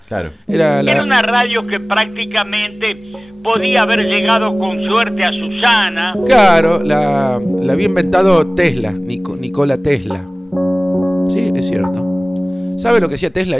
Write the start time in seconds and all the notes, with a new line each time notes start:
0.49 G#3
0.53 F#4
0.57 B4
1.40 darbuka tek
3.14 darbuka tek
3.55 G#3 F#4
3.60 C#5
3.96 G#3 F#4
4.04 C#5
4.88 darbuka tek
6.14 G#3
6.18 F#4
6.23 B4
6.63 darbuka tek
7.45 F#3
7.49 C#4
7.53 A#4
8.36 darbuka tek
10.10 darbuka tek
10.52 F#3 C#4
10.56 C#5
10.94 F#3
10.98 C#4
11.02 C#5
11.84 darbuka tek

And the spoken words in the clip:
Claro. Era la... Era una radio que prácticamente podía haber llegado con suerte a Susana. Claro, la, la había inventado Tesla, Nico- Nikola Tesla. Sí, es cierto. ¿Sabe lo que hacía Tesla?